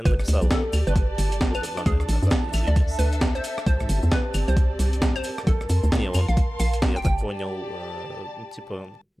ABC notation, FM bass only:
X:1
M:4/4
L:1/16
Q:"Swing 16ths" 1/4=133
K:Clyd
V:1 name="FM bass" clef=bass
G,,,2 D,, B,,, z2 D,, G,,,3 G,,,4 z2 | D,,2 A,,, F,, z2 A,,, D,,3 D,,4 z2 | C,,2 G,,, E,, z2 G,,, C,,3 C,,4 z2 | _B,,,2 =F,, D,, z2 F,, B,,,3 B,,,3 =F,,, G,,,2 |
z16 |]